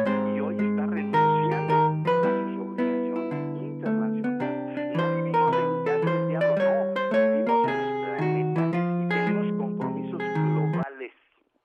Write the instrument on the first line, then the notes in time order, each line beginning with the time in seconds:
hollow-body jazz guitar
0.05 G#2 G#3 C4 G4 C5
0.59 G#3
0.97 G4
1.13 D#3 A#4
1.51 G4
1.68 D#3 A#4
2.05 F3 B4
2.23 G3 B3 E4
2.78 B3 E4
3.16 E4
3.31 D3 E4
3.86 A3
4.24 B3
4.40 C3 D4 G4
4.77 D4
4.95 E3 C5
5.34 A#4
5.48 C3
5.53 B4
5.86 A4
6.02 E3
6.07 C5
6.41 D5
6.57 G3 C#5
6.96 C5
7.11 A3 C#5
7.47 A#3 A#4
7.64 C3
7.68 G#4
8.18 D#3 F#4
8.56 E3 E4
8.73 F3 F4
9.11 G#4
9.27 G#3
9.81 C3
10.20 G#4
10.35 D#3
10.73 F3